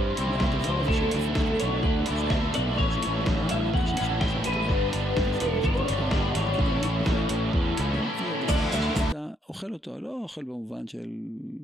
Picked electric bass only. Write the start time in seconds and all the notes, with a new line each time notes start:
Already playing: G2
0.19 C2
0.42 C2
0.67 C#2
0.89 D2
1.14 D2
1.36 D2
1.62 B1
1.83 D2
2.10 D2
2.31 D2
2.57 B1
2.79 A1
3.06 A1
3.27 A1
3.52 A1
3.73 E2
4.01 A1
4.22 A1
4.48 A1
4.70 G1
4.94 G1
5.17 G1
5.41 E1
5.64 G1
5.90 G1
6.12 G1
6.35 G#1
6.59 A1
6.82 A1
7.06 A1
7.30 A1
7.54 E2
7.79 C#2
8.49 D2
8.73 D2
8.96 D2